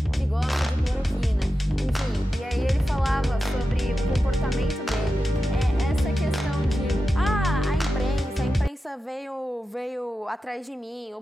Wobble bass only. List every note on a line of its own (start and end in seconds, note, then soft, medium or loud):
0.00 0.86 D2 medium
0.87 1.06 F1 loud
1.05 1.22 G1 medium
1.23 2.32 G1 loud
2.51 2.68 C2 medium
2.69 2.97 G1 loud
2.98 3.60 G1 medium
3.61 4.70 F1 medium
4.89 5.82 G#1 loud
5.80 6.91 D2 medium
6.90 7.07 G1 medium
7.08 8.17 G1 loud
8.37 8.54 C2 medium
8.55 8.68 G1 loud